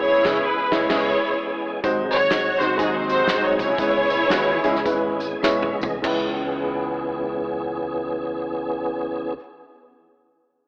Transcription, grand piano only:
0.25 0.38 C#3 loud
0.25 0.37 G#3 loud
0.25 0.37 B3 loud
0.25 0.37 C#4 loud
0.25 0.38 E4 loud
0.25 0.38 B4 loud
0.72 0.84 G#3 loud
0.72 0.84 B3 loud
0.72 0.84 C#4 loud
0.72 0.84 E4 loud
0.72 0.85 C#5 loud
0.89 1.09 G#3 loud
0.89 1.09 B3 loud
0.89 1.10 C#4 loud
0.89 1.10 E4 loud
0.89 1.10 G#4 loud
1.84 2.57 G#2 medium
1.84 2.14 G#3 medium
1.84 2.14 C4 medium
1.84 2.14 D#4 loud
1.84 2.14 F#4 medium
1.84 2.15 C5 loud
2.31 2.47 G#3 medium
2.31 2.47 C4 medium
2.31 2.47 D#4 medium
2.31 2.47 F#4 medium
2.31 2.47 D#5 medium
2.60 2.71 G#3 medium
2.60 2.71 C4 medium
2.60 2.71 D#4 medium
2.60 2.71 F#4 medium
2.60 2.71 C5 medium
2.78 3.10 G#3 medium
2.78 3.10 C4 medium
2.78 3.10 D#4 medium
2.78 3.10 F#4 medium
2.78 3.10 D#5 medium
3.28 3.60 G#3 medium
3.28 3.61 C4 medium
3.28 3.60 D#4 medium
3.28 3.60 F#4 medium
3.28 3.61 C5 medium
3.79 4.60 C#3 medium
3.79 4.12 G#3 medium
3.79 4.12 B3 medium
3.79 4.12 C#4 medium
3.79 4.12 E4 medium
3.79 4.12 B4 loud
4.31 4.49 G#3 medium
4.31 4.49 B3 medium
4.31 4.49 C#4 medium
4.31 4.48 E4 medium
4.31 4.49 F#4 loud
4.64 4.76 G#3 loud
4.64 4.75 B3 medium
4.64 4.76 C#4 medium
4.64 4.76 E4 medium
4.64 4.76 G#4 medium
4.85 5.22 G#3 loud
4.85 5.22 B3 loud
4.85 5.22 C#4 medium
4.85 5.22 E4 medium
4.85 5.22 B4 loud
5.43 5.82 G#3 medium
5.43 5.82 B3 medium
5.43 5.82 C#4 medium
5.43 5.82 E4 medium
5.43 5.82 C#5 loud
6.02 9.36 C#2 medium
6.02 9.34 G#3 medium
6.02 9.35 C#4 medium
6.02 9.37 E4 medium
6.07 9.38 B4 medium

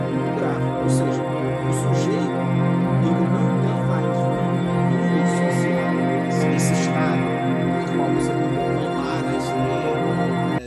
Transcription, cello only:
1.25 1.77 D#3 medium
1.75 2.26 F3 medium
2.27 2.81 F3 loud
2.79 3.83 F#3 medium
4.35 6.42 F3 loud
6.40 7.45 D#3 medium
7.43 8.19 F3 medium
9.46 9.99 D#3 medium
9.97 10.48 F3 medium
10.50 10.58 F3 medium

